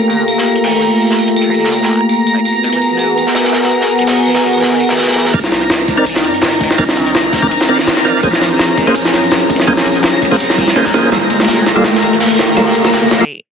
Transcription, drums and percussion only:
0.10 tambourine medium
0.28 tambourine medium
0.38 snare medium
0.46 tambourine medium
0.56 closed hi-hat soft
0.64 open hi-hat medium
0.82 tambourine medium
1.00 tambourine medium
1.10 snare soft
1.19 tambourine medium
1.28 closed hi-hat soft
1.36 tambourine medium
1.54 tambourine medium
1.64 snare soft
1.72 tambourine medium
1.83 snare soft
1.91 tambourine medium
2.09 tambourine medium
2.27 tambourine medium
2.45 tambourine medium
2.63 tambourine medium
2.73 closed hi-hat soft
2.82 tambourine medium
2.99 tambourine medium
3.18 tambourine medium
3.27 snare soft
3.35 snare loud
3.35 tambourine medium
3.45 snare loud
3.45 tambourine medium
3.53 snare loud
3.53 tambourine medium
3.63 snare medium
3.63 tambourine medium
3.71 tambourine medium
3.81 snare soft
3.89 tambourine medium
3.99 closed hi-hat soft
4.07 snare loud
4.07 open hi-hat medium
4.26 tambourine medium
4.35 snare loud
4.35 open hi-hat medium
4.53 tambourine medium
4.61 snare loud
4.61 tambourine medium
4.80 tambourine medium
4.89 snare loud
4.89 tambourine medium
4.97 snare medium
4.97 tambourine medium
5.02 snare medium
5.02 tambourine medium
5.07 snare medium
5.07 tambourine medium
5.11 snare medium
5.11 tambourine medium
5.16 snare medium
5.16 tambourine medium
5.25 snare loud
5.25 tambourine medium
5.33 kick loud
5.33 ride medium
5.33 tambourine medium
5.44 snare soft
5.51 snare soft
5.51 ride medium
5.51 tambourine medium
5.61 closed hi-hat soft
5.69 snare loud
5.69 ride medium
5.69 tambourine medium
5.88 kick medium
5.88 ride medium
5.88 tambourine medium
5.98 ride soft
6.06 ride medium
6.06 tambourine medium
6.15 snare medium
6.16 snare soft
6.24 ride medium
6.24 tambourine medium
6.34 closed hi-hat soft
6.42 snare loud
6.42 open hi-hat medium
6.42 ride medium
6.53 ride soft
6.61 kick medium
6.61 ride medium
6.61 tambourine medium
6.71 snare soft
6.78 kick loud
6.78 ride medium
6.78 tambourine medium
6.89 snare medium
6.89 snare soft
6.97 ride medium
6.97 tambourine medium
7.06 closed hi-hat soft
7.15 snare loud
7.15 ride medium
7.15 tambourine medium
7.33 kick medium
7.33 snare medium
7.33 ride medium
7.33 tambourine medium
7.43 kick medium
7.51 ride medium
7.51 tambourine medium
7.60 snare loud
7.60 snare soft
7.60 tambourine medium
7.69 ride medium
7.79 snare soft
7.79 tambourine medium
7.86 snare loud
7.86 ride medium
7.86 tambourine medium
7.97 snare medium
8.05 snare soft
8.05 ride medium
8.05 tambourine medium
8.23 kick loud
8.23 ride medium
8.23 tambourine medium
8.33 snare soft
8.42 snare soft
8.42 ride medium
8.42 tambourine medium
8.51 closed hi-hat soft
8.59 snare loud
8.59 ride medium
8.59 tambourine medium
8.77 kick medium
8.77 ride medium
8.77 tambourine medium
8.87 ride soft
8.95 ride medium
8.95 tambourine medium
9.05 snare soft
9.05 snare medium
9.14 snare soft
9.14 ride medium
9.14 tambourine medium
9.24 closed hi-hat soft
9.31 snare loud
9.31 snare medium
9.31 ride medium
9.31 tambourine medium
9.50 kick medium
9.50 ride medium
9.50 tambourine medium
9.60 snare soft
9.68 kick loud
9.68 ride medium
9.68 tambourine medium
9.77 snare soft
9.77 snare medium
9.86 ride medium
9.86 tambourine medium
9.95 closed hi-hat soft
10.03 snare loud
10.03 ride medium
10.03 tambourine medium
10.21 kick medium
10.21 ride medium
10.21 tambourine medium
10.32 kick medium
10.32 snare soft
10.39 ride medium
10.39 tambourine medium
10.50 snare soft
10.58 kick loud
10.58 ride medium
10.58 tambourine medium
10.68 snare soft
10.75 snare soft
10.75 ride medium
10.75 tambourine medium
10.85 kick loud
10.85 snare loud
10.85 ride medium
10.94 snare soft
10.94 ride medium
10.94 tambourine medium
11.12 snare soft
11.12 ride medium
11.12 tambourine medium
11.30 ride medium
11.30 tambourine medium
11.40 snare soft
11.40 closed hi-hat soft
11.48 snare loud
11.48 ride medium
11.48 tambourine medium
11.66 snare medium
11.66 ride medium
11.66 tambourine medium
11.76 ride soft
11.84 snare medium
11.84 ride medium
11.84 tambourine medium
11.95 snare medium
12.02 ride medium
12.02 tambourine medium
12.13 closed hi-hat soft
12.20 snare loud
12.20 open hi-hat medium
12.20 ride medium
12.31 ride soft
12.38 snare medium
12.38 ride medium
12.38 tambourine medium
12.57 snare medium
12.57 ride medium
12.57 tambourine medium
12.66 snare soft
12.75 ride medium
12.75 tambourine medium
12.84 snare medium
12.84 closed hi-hat soft
12.93 snare loud
12.93 ride medium
12.93 tambourine medium
13.11 snare medium
13.11 ride medium
13.11 tambourine medium

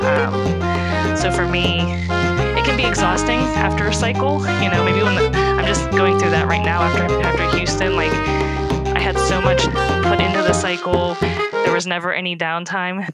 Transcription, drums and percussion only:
0.02 short guiro medium
0.16 high bongo medium
0.16 high conga soft
0.16 long guiro medium
0.31 high bongo soft
0.31 high conga soft
0.46 high bongo soft
0.46 low bongo medium
0.46 high conga medium
0.46 short guiro medium
0.61 high bongo soft
0.61 high conga soft
0.61 short guiro medium
0.75 high bongo medium
0.75 high conga soft
0.75 long guiro medium
0.90 high bongo soft
0.90 high conga soft
1.04 high bongo medium
1.04 high conga medium
1.04 short guiro medium
1.19 high conga soft
1.19 short guiro medium
1.34 high bongo medium
1.34 high conga soft
1.34 long guiro medium
1.49 high bongo soft
1.49 high conga soft
1.64 high bongo soft
1.64 low bongo medium
1.64 high conga medium
1.64 short guiro medium
1.79 high bongo soft
1.79 short guiro medium
1.93 high conga soft
1.93 long guiro medium
2.08 high conga soft
2.22 high conga medium
2.22 short guiro medium
2.36 high conga soft
2.36 low conga medium
2.36 short guiro medium
2.52 high conga soft
2.52 long guiro medium
2.66 high conga soft
2.82 high conga soft
2.82 short guiro medium
2.96 high conga medium
2.96 short guiro medium
3.11 high conga soft
3.11 long guiro medium
3.26 high conga soft
3.40 high conga medium
3.40 short guiro medium
3.55 high conga soft
3.55 short guiro medium
3.70 high conga soft
3.70 long guiro medium
3.85 high conga soft
4.00 high conga medium
4.00 short guiro medium
4.14 high conga soft
4.14 short guiro medium
4.29 high conga soft
4.29 long guiro medium
4.44 high conga soft
4.59 high conga medium
4.59 short guiro medium
4.74 high conga soft
4.74 low conga medium
4.74 short guiro medium
4.88 high conga soft
4.88 low conga medium
4.88 long guiro medium
5.03 high conga soft
5.18 high conga soft
5.18 short guiro medium
5.33 high conga medium
5.33 short guiro medium
5.47 high conga soft
5.47 long guiro medium
5.62 high conga soft
5.76 high conga loud
5.76 short guiro medium
5.91 high conga soft
5.91 short guiro medium
6.06 high conga soft
6.06 long guiro medium
6.21 high conga soft
6.35 high conga medium
6.35 short guiro medium
6.50 high conga soft
6.50 short guiro medium
6.64 high bongo medium
6.64 high conga soft
6.64 long guiro medium
6.79 high conga soft
6.93 high bongo medium
6.93 high conga medium
6.93 short guiro medium
7.09 high conga soft
7.09 low conga medium
7.09 short guiro medium
7.23 high bongo medium
7.23 high conga soft
7.23 low conga medium
7.23 long guiro medium
7.39 high conga soft
7.52 high bongo medium
7.52 low bongo medium
7.52 short guiro medium
7.67 high conga medium
7.67 short guiro medium
7.82 high bongo medium
7.82 long guiro medium
7.97 high conga soft
8.12 high bongo medium
8.12 high conga medium
8.12 short guiro medium
8.26 high bongo soft
8.26 high conga soft
8.26 short guiro medium
8.41 high bongo medium
8.41 high conga soft
8.41 long guiro medium
8.56 high bongo soft
8.56 high conga soft
8.70 high bongo medium
8.70 low bongo medium
8.70 high conga medium
8.70 short guiro medium
8.85 high bongo soft
8.85 high conga soft
8.85 short guiro medium
8.99 high bongo medium
8.99 high conga soft
8.99 long guiro medium
9.15 high conga soft
9.29 high bongo medium
9.29 high conga medium
9.29 short guiro medium
9.45 high conga soft
9.45 low conga medium
9.45 short guiro medium
9.59 high bongo medium
9.59 high conga soft
9.59 long guiro medium
9.74 high conga soft
9.89 high bongo medium
9.89 low bongo medium
9.89 high conga soft
9.89 short guiro medium
10.03 high conga medium
10.03 short guiro medium
10.18 high bongo medium
10.18 high conga medium
10.18 long guiro loud
10.48 high bongo loud
10.48 high conga loud
10.48 long guiro loud
10.93 high bongo loud
10.93 high conga medium
10.93 long guiro medium
11.21 high bongo loud
11.21 high conga loud
11.21 long guiro loud
11.36 high bongo medium
11.36 high conga soft
11.36 long guiro medium
11.52 high conga soft
11.66 high bongo medium
11.66 high conga medium
11.66 short guiro medium

